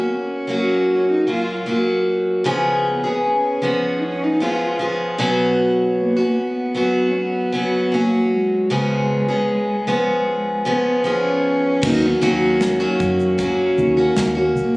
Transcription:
0.00 0.48 A#3 soft
0.00 0.15 B3 medium
0.00 0.48 C#4 soft
0.00 0.49 F#4 soft
0.14 0.90 C#4 medium
0.47 1.26 F#3 medium
0.47 1.26 A#3 medium
0.47 1.28 C#4 medium
0.47 1.28 F#4 medium
0.93 1.09 C#4 medium
1.11 1.28 D#4 medium
1.27 1.65 F#3 medium
1.27 1.66 A#3 medium
1.27 1.67 C#4 medium
1.27 1.66 F4 medium
1.66 2.45 F#3 soft
1.66 2.45 A#3 medium
1.66 2.46 C#4 medium
1.66 2.46 F#4 medium
2.44 3.03 C#3 medium
2.44 3.04 F3 medium
2.44 3.04 B3 medium
2.44 3.04 C#4 medium
2.44 3.03 G#4 medium
2.87 3.28 B3 medium
3.04 3.62 B3 soft
3.04 3.63 C#4 soft
3.04 3.62 G#4 soft
3.27 3.98 C#4 medium
3.62 4.39 F3 medium
3.62 4.41 B3 medium
3.62 4.42 C#4 medium
3.62 4.42 G#4 medium
3.99 4.05 D#4 medium
4.04 4.25 C#4 medium
4.23 4.45 D#4 medium
4.40 4.78 F3 medium
4.40 4.79 B3 medium
4.40 4.80 C#4 medium
4.40 4.81 F4 medium
4.40 4.81 G#4 medium
4.79 5.18 F3 soft
4.79 5.18 B3 medium
4.79 5.18 C#4 medium
4.79 5.19 G#4 medium
5.18 6.16 B2 medium
5.18 6.17 F#3 medium
5.18 6.19 B3 medium
5.18 6.18 C#4 medium
5.18 6.15 F#4 medium
5.99 6.40 A#3 medium
6.17 6.74 B3 soft
6.17 6.75 C#4 soft
6.17 6.75 F#4 soft
6.39 7.09 B3 medium
6.75 7.51 F#3 medium
6.75 7.53 B3 medium
6.75 7.54 C#4 medium
6.75 7.54 F#4 medium
7.09 7.16 C#4 medium
7.14 7.94 B3 loud
7.52 7.90 F#3 medium
7.52 7.93 B3 medium
7.52 7.93 C#4 medium
7.52 7.94 F#4 medium
7.92 8.70 F#3 soft
7.92 8.33 A#3 medium
7.92 8.71 C#4 medium
7.92 8.72 F#4 medium
8.31 10.66 G#3 medium
8.70 9.29 C#3 medium
8.70 9.29 F3 medium
8.70 9.29 B3 medium
8.70 9.29 C#4 medium
8.70 9.27 G#4 medium
9.28 9.87 B3 soft
9.28 9.87 C#4 soft
9.28 9.87 G#4 soft
9.87 10.64 F3 medium
9.87 10.65 B3 medium
9.87 10.66 C#4 medium
9.87 10.66 G#4 medium
10.65 11.03 F3 medium
10.65 11.04 B3 medium
10.65 11.03 B3 medium
10.65 11.05 C#4 medium
10.65 11.05 G#4 medium
11.04 11.81 F3 medium
11.04 11.83 B3 medium
11.04 11.83 C#4 medium
11.04 11.84 G#4 medium
11.08 11.87 C#4 medium
11.82 12.15 D#2 loud
11.82 12.20 F#3 medium
11.82 12.21 A#3 medium
11.82 12.21 C#4 medium
11.82 12.07 D#4 loud
11.82 12.22 F#4 medium
11.82 kick loud
11.82 crash loud
12.06 12.27 B3 medium
12.21 12.86 D#2 medium
12.21 12.80 D#3 medium
12.21 12.80 F#3 medium
12.21 12.79 A#3 medium
12.21 12.79 C#4 medium
12.21 13.40 C#4 medium
12.21 12.79 F#4 medium
12.21 shaker soft
12.61 snare loud
12.61 shaker medium
12.80 13.40 D#3 medium
12.80 13.37 F#3 medium
12.80 13.38 A#3 medium
12.80 13.39 C#4 medium
12.80 13.39 F#4 medium
13.00 13.48 F#2 medium
13.00 kick medium
13.00 shaker medium
13.19 shaker soft
13.38 13.97 F#3 medium
13.38 13.97 A#3 medium
13.38 13.97 C#4 medium
13.38 14.14 C#4 medium
13.38 13.96 F#4 medium
13.38 kick medium
13.38 shaker medium
13.78 14.10 D#2 medium
13.78 shaker medium
13.97 14.37 A#3 soft
13.97 14.36 C#4 soft
13.97 14.34 F#4 soft
14.17 14.56 D#2 medium
14.17 snare loud
14.17 shaker medium
14.35 14.76 A#3 soft
14.35 14.76 C#4 soft
14.35 14.76 F#4 soft
14.56 14.76 B1 medium
14.56 14.76 A#3 medium
14.56 shaker medium

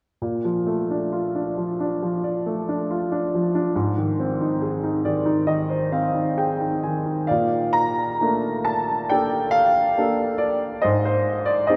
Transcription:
0.22 3.71 A#2 soft
0.45 1.56 F3 soft
0.67 2.41 A3 soft
0.91 1.34 D4 soft
1.12 2.85 F4 soft
1.35 1.79 D4 soft
1.57 2.01 F3 soft
1.80 2.67 D4 soft
2.03 3.33 F3 soft
2.24 3.71 D5 soft
2.46 3.72 A3 soft
2.69 3.10 D4 soft
2.91 3.73 F4 soft
3.12 3.54 D4 soft
3.35 3.75 F3 soft
3.55 3.75 D4 soft
3.76 7.25 G#2 soft
3.98 5.03 D#3 soft
4.20 5.88 C4 soft
4.41 4.82 D#4 soft
4.61 6.33 G#4 soft
4.84 5.24 D#4 soft
5.05 5.45 D#3 soft
5.05 5.45 D5 soft
5.26 6.13 D#4 soft
5.47 6.83 D#3 soft
5.47 5.88 D#5 soft
5.70 7.25 C5 soft
5.92 7.25 C4 soft
5.92 6.34 F5 soft
6.14 6.59 D#4 soft
6.37 7.27 G#4 soft
6.37 6.80 G5 soft
6.61 7.04 D#4 soft
6.83 7.28 D#3 soft
6.83 7.26 G#5 soft
7.06 7.28 D#4 soft
7.27 10.82 A#2 soft
7.27 9.06 D5 soft
7.27 7.71 F5 soft
7.73 8.68 A#5 medium
8.21 9.08 A3 soft
8.21 9.08 A#3 soft
8.21 9.08 D4 soft
8.65 9.11 A5 medium
9.10 9.96 A#3 soft
9.10 9.96 D4 soft
9.10 9.96 A4 soft
9.10 10.37 D5 soft
9.10 9.51 G5 medium
9.51 10.36 F5 medium
9.98 10.82 A#3 soft
9.98 10.83 D4 soft
9.98 10.83 A4 soft
10.38 10.85 D5 medium
10.82 11.76 G#2 soft
10.82 11.04 C5 soft
10.82 11.06 D#5 medium
11.05 11.45 C5 medium
11.46 11.69 D5 medium
11.67 11.76 C4 soft
11.67 11.76 D#4 soft
11.67 11.76 G#4 soft
11.67 11.76 C5 soft
11.67 11.76 D#5 medium

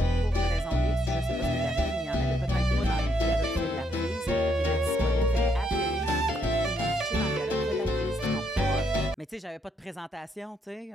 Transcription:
0.00 0.56 E1 medium
0.00 0.20 E3 medium
0.00 0.20 B3 medium
0.00 0.20 D4 medium
0.00 0.20 G4 medium
0.00 0.32 B4 medium
0.35 0.46 E3 medium
0.35 0.46 B3 medium
0.35 0.46 D4 medium
0.35 0.46 G4 medium
0.35 0.60 D5 medium
0.58 2.50 E5 medium
0.70 1.28 B1 medium
0.70 0.91 E3 medium
0.70 0.92 B3 medium
0.70 0.92 D4 medium
0.70 0.92 G4 medium
1.07 1.17 E3 medium
1.07 1.17 B3 medium
1.07 1.18 D4 medium
1.07 1.18 G4 medium
1.29 1.41 B3 soft
1.29 1.42 D4 medium
1.29 1.42 G4 soft
1.42 1.70 E1 medium
1.42 1.63 E3 medium
1.42 1.63 B3 medium
1.42 1.63 D4 medium
1.42 1.63 G4 medium
1.77 2.08 D2 medium
1.77 1.89 E3 medium
1.77 1.89 B3 medium
1.77 1.89 D4 medium
1.77 1.89 G4 medium
2.13 2.43 C2 medium
2.13 2.34 E3 medium
2.13 2.34 B3 medium
2.13 2.34 D4 medium
2.13 2.35 G4 medium
2.48 2.78 B1 medium
2.48 2.60 E3 medium
2.48 2.60 B3 medium
2.48 2.60 D4 medium
2.48 2.61 G4 medium
2.48 2.83 D5 medium
2.71 2.85 B3 soft
2.71 2.84 D4 soft
2.71 2.84 G4 medium
2.83 3.41 A1 medium
2.83 3.06 E3 medium
2.83 3.06 G3 medium
2.83 3.06 C4 medium
2.83 4.27 E4 medium
2.83 3.06 E4 medium
2.83 3.06 A4 medium
2.83 3.00 G5 medium
2.99 3.08 D5 medium
3.07 3.45 E5 medium
3.20 3.31 E3 medium
3.20 3.32 G3 medium
3.20 3.32 C4 medium
3.20 3.32 E4 medium
3.20 3.32 A4 medium
3.42 3.56 C4 soft
3.42 3.56 E4 soft
3.42 3.55 A4 medium
3.42 3.57 D5 medium
3.55 4.13 E2 medium
3.55 3.77 E3 medium
3.55 3.78 G3 medium
3.55 3.78 C4 medium
3.55 3.78 E4 medium
3.55 3.78 A4 medium
3.55 3.92 C5 medium
3.92 4.03 E3 medium
3.92 4.04 G3 medium
3.92 4.04 C4 medium
3.92 4.04 E4 medium
3.92 4.04 A4 medium
3.92 4.29 B4 medium
4.27 4.84 D#2 medium
4.27 4.49 D#3 medium
4.27 4.49 A#3 medium
4.27 4.49 C#4 medium
4.27 4.95 F4 medium
4.27 4.49 G4 medium
4.27 4.49 A#4 medium
4.27 5.36 C#5 medium
4.64 4.75 D#3 medium
4.64 4.75 A#3 medium
4.64 4.75 C#4 medium
4.64 4.75 G4 medium
4.64 4.76 A#4 loud
4.87 4.99 C#4 soft
4.87 4.99 G4 soft
4.87 4.99 A#4 medium
4.99 5.56 A#1 medium
4.99 5.21 D#3 medium
4.99 5.21 A#3 medium
4.99 5.21 C#4 medium
4.99 5.21 G4 medium
4.99 5.20 A4 medium
4.99 5.21 A#4 medium
5.21 5.70 A#4 medium
5.35 5.47 D#3 medium
5.35 5.47 A#3 medium
5.35 5.47 C#4 medium
5.35 5.47 G4 medium
5.35 5.47 A#4 medium
5.35 5.57 F5 medium
5.58 6.04 G5 medium
5.71 6.28 D2 medium
5.71 5.92 D3 medium
5.71 5.92 F3 medium
5.71 5.92 C4 medium
5.71 5.92 D4 medium
5.71 7.13 G4 medium
5.71 5.93 A4 medium
6.06 6.18 D3 medium
6.06 6.18 F3 medium
6.06 6.18 C4 loud
6.06 6.18 D4 medium
6.06 6.19 A4 medium
6.06 6.30 A5 medium
6.29 6.42 C4 soft
6.29 6.42 D4 soft
6.29 6.42 A4 medium
6.29 6.42 F5 medium
6.42 6.99 A1 medium
6.42 6.63 D3 medium
6.42 6.64 F3 medium
6.42 6.64 C4 medium
6.42 6.64 D4 medium
6.42 6.64 A4 medium
6.42 6.66 E5 medium
6.65 6.78 D5 medium
6.79 6.89 D3 medium
6.79 6.90 F3 medium
6.79 6.90 C4 medium
6.79 6.90 D4 medium
6.79 6.90 A4 medium
6.79 7.02 F5 medium
7.00 7.38 D5 medium
7.13 7.70 D2 medium
7.13 7.35 D3 medium
7.13 7.35 A3 medium
7.13 7.35 C4 medium
7.13 7.35 F#4 medium
7.13 8.39 A4 medium
7.13 7.36 A4 medium
7.36 7.50 B4 medium
7.50 7.61 D3 medium
7.50 7.61 A3 medium
7.50 7.61 C4 medium
7.50 7.61 F#4 medium
7.50 7.62 A4 medium
7.50 7.73 C5 medium
7.72 7.85 C4 soft
7.72 7.85 F#4 medium
7.72 7.85 A4 medium
7.72 7.85 B4 medium
7.85 8.42 A1 medium
7.85 8.07 D3 medium
7.85 8.07 A3 medium
7.85 8.07 C4 medium
7.85 8.07 F#4 medium
7.85 8.07 A4 medium
7.85 8.06 C5 medium
8.07 8.20 C5 medium
8.21 8.33 D3 medium
8.21 8.33 A3 medium
8.21 8.33 C4 medium
8.21 8.33 F#4 medium
8.21 8.33 A4 medium
8.21 8.59 D5 medium
8.56 9.14 G1 medium
8.56 8.78 D3 medium
8.56 8.79 F#3 medium
8.56 8.79 B3 medium
8.56 8.79 D4 medium
8.56 8.79 G4 medium
8.56 9.14 B4 medium
8.56 8.80 G5 medium
8.79 9.13 E5 medium
8.94 9.04 D3 medium
8.94 9.05 F#3 medium
8.94 9.05 B3 medium
8.94 9.05 D4 medium
8.94 9.05 G4 medium

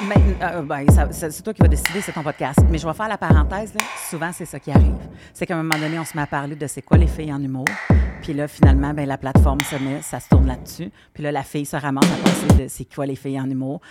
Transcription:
0.16 kick loud
0.88 kick loud
1.61 kick medium
1.86 finger snap loud
2.58 kick medium
3.30 kick medium
3.80 finger snap loud
4.75 kick loud
5.72 finger snap loud
6.93 kick medium
7.67 finger snap medium
7.90 kick medium
8.63 kick loud
9.35 kick medium
9.60 finger snap loud
10.32 kick medium
12.02 snare medium
12.26 snare medium
12.50 kick loud
12.50 closed hi-hat medium

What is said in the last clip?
Mais, euh, ben, ça- ça- c'est toi qui vas décider, c'est ton podcast. Mais je vais faire la parenthèse, là. Souvent, c'est ça qui arrive. C'est qu'à un moment donné, on se met à parler de c'est quoi les filles en humour. Puis là, finalement, ben, la plateforme se met, ça se tourne là-dessus. Puis là, la fille se ramasse à passer de c'est quoi les filles en humour.